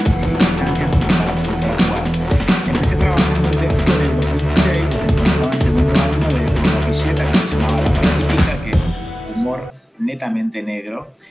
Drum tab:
CC |----------------|----------------|----------------|----------------|
RD |x-x-x-xxx-x-x-xx|xxx-xxx-x-xxxxx-|x-x-x-xxx-x-x-x-|xxx-x-x-x-xxx-x-|
HH |x-x-x-x-x-x-x-x-|x-x-x-x-x-x-x-x-|x-x-x-x-x-x-x-x-|x-x-x-x-x-x-x-x-|
SD |----oo-o--oooooo|--ooo--o--oooo-o|----oo-o--oooo--|----oo--oo-oo--o|
BD |o-o-------o-----|----------o-----|o-o-------o-----|----------o-----|

CC |----------------|----------------|----x-----------|
RD |x-x-x-xxx-x-x-x-|xxxxx-x-xxx-xxxx|----------------|
HH |x-x-x-x-x-x-x-x-|x-x-x-x-x-x-x-x-|----------------|
SD |----oo-o--oooo--|--oooo-ooo-ooooo|o---------------|
BD |o-o-------o-----|----------o-----|o---o-----------|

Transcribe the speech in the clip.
instancias para empezar a jugar. Empecé trabajando un texto en el 2006, cuando estaba en segundo año, de Urdapilleta, que se llamaba La Paralítica, que es humor netamente negro